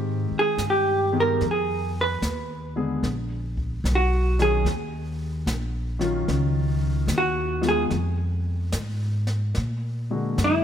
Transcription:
Already playing: G#2 D#3 G#3 C4 G4
0.31 muted upright bass stroke
0.39 G#4
0.58 G2, snare, hi-hat pedal
0.70 G4
1.12 D#3 B3 G4 G#4
1.20 A#4
1.41 F2, brush sweep, snare
1.51 G#4
2.01 B4
2.22 D#2, snare, hi-hat pedal
2.76 D3 G#3 B3 G#4
3.03 A#1, brush sweep, snare
3.57 kick
3.84 B1, snare, hi-hat pedal
3.95 F#4
4.39 D#3 F#3 C#4 G#4, snare
4.64 D#2, brush sweep, snare
5.46 A#1, snare, hi-hat pedal
5.99 D#3 F#3 C#4 F4, snare
6.28 C#2, brush sweep, snare
7.07 D#2, snare, hi-hat pedal
7.18 F#4
7.61 D#3 G#3 B3 F4, snare
7.69 G#4
7.90 F2, brush sweep, snare
8.72 G#2, snare, hi-hat pedal
9.27 snare
9.55 A#2, brush sweep, snare
10.10 D3 G#3 A#3 F#4
10.38 F#2, snare, hi-hat pedal
10.44 E4

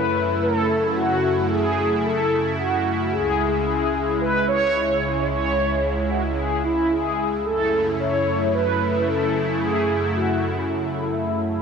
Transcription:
Already playing: F#2 C#3 A3 E4 B4
0.42 A4
0.96 F#4
1.50 G#4
2.04 A4
2.58 F#4
3.12 C#2 G#3 G#4
3.66 G#4
4.21 B4
4.48 C#5
5.29 C#5
6.10 F#4
6.37 G#4
6.64 E4
6.91 G#4
7.45 F#2 C#3 A3 E4 A4
7.99 C#5
8.53 B4
9.07 A4
9.61 G#4
10.15 F#4

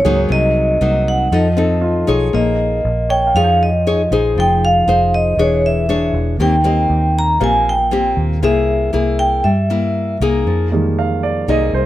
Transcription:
Already playing: G#2 G4 A#4 C#5 C6
0.05 C#2 F#3 A#3 D#4 G#4
0.29 C2 C3 D#5
0.81 C2 F#3 A#3 D#4
1.08 F#5
1.32 F2 F3 C4 D#4 A4 D#5
1.57 C4 D#4 A4
1.81 F4
2.07 B1 D#4 G#4 C#5
2.33 A#1 A#3 D#5
2.85 A#1
3.09 C#5 G5
3.27 F5
3.35 F2 F3 D#4 G#4 C#5 F5
3.44 G5
3.63 D#5
3.87 D#4 G#4 C#5
4.11 A#1 D#4 G#4 C5
4.36 F1 F3 G5
4.65 F5
4.87 F1 D#4 G#4 C5
5.14 D#5
5.37 E1 E3 D4 G#4 C#5
5.66 E5
5.89 D4 G#4 C#5
6.13 E1
6.38 D#2 D#3 A#3 C4 G4 G5
6.64 A#3 C4 G4 D#5
6.90 D#2
7.19 A#5
7.40 A#1 A#2 A#3 C4 G4 F5 G#5
7.69 G5
7.91 A#3 C4 G4
8.17 D#2
8.42 C2 C3 A#3 E4 G#4 E5
8.93 C2 A#3 E4 G#4
9.19 G5
9.44 G2 G3 E5
9.70 A#3 E4
10.20 C2 A#3 D#4 G#4
10.46 F2 F3
10.72 D#3 G3 G#3 A#3
10.99 F5
11.23 D5
11.48 C2 C3 A#3 D#4 G#4 D#5
11.73 C2 C5

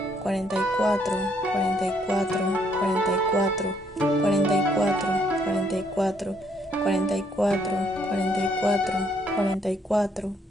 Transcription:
Already playing: D3 F#3 A3 D4 E4 A4 D5
0.50 D5
0.56 B4 B5
0.93 B5
1.00 A5
1.43 F#4 F#5
1.89 E5
2.09 F#4 F#5
2.29 F#3 F#4 F#5
2.53 A4 A5
2.73 B4 B5
2.95 A4 A5
3.03 A4 B5
3.12 A4 A5
3.18 A4 B5
3.25 A4 A5
3.32 A4
3.36 A4 B5
3.45 A4 A5
3.96 D3 E4
4.01 D4 D5
4.07 D5
4.45 F#4 F#5
4.65 E4 E5
4.69 E5
4.87 F#4 F#5
4.95 F#4 A5
5.02 F#5
5.30 E4 E5
5.56 D4
5.75 D5
5.83 E5
5.90 D5
5.99 E5
6.08 D5
6.16 E5
6.25 D5
6.33 E5
6.41 D5
6.49 E5
6.58 D5
6.65 E5
6.72 D4 D5
7.46 A5
7.50 F#3 F#4 F#5
7.96 D4
8.39 F#4
8.83 A4
9.27 E4 D5 E5

